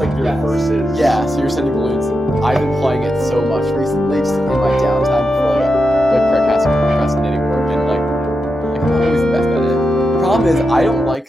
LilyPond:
<<
  \new Staff \with { instrumentName = "Alto saxophone" } { \time 3/4 \key d \minor \tempo 4 = 82 r8 e'8 f'4 g'4 | a'4 bes'4 g'8 bes'8 | c''8. d''8. e''4. | d''8. r16 a'4. r8 |
bes'4 g'4 e'4 | }
  \new Staff \with { instrumentName = "Grand piano" } { \time 3/4 \key d \minor d,16 e'16 d'16 e'16 d'16 c'16 d'16 e'16 d'16 a16 d'16 a16 | g,,16 g'16 d'16 g'16 d'16 c'16 d'16 g'16 d'16 g16 d'16 g16 | c,16 g'16 d'16 g'16 d'16 c'16 d'16 g'16 d'16 a16 d'16 a16 | d,16 f'16 d'16 f'16 d'16 c'16 d'16 f'16 d'16 a16 d'16 a16 |
ees,16 f'16 c'16 f'16 c'16 bes16 c'16 f'16 c,16 d'16 c'16 d'16 | }
>>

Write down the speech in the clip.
like your Yes. verses. Yeah, so you're sending balloons. I've been playing it so much recently, just like in my downtime before like a, like procrastinating work, and like Yeah. like I'm not always the best at it. The problem is I don't like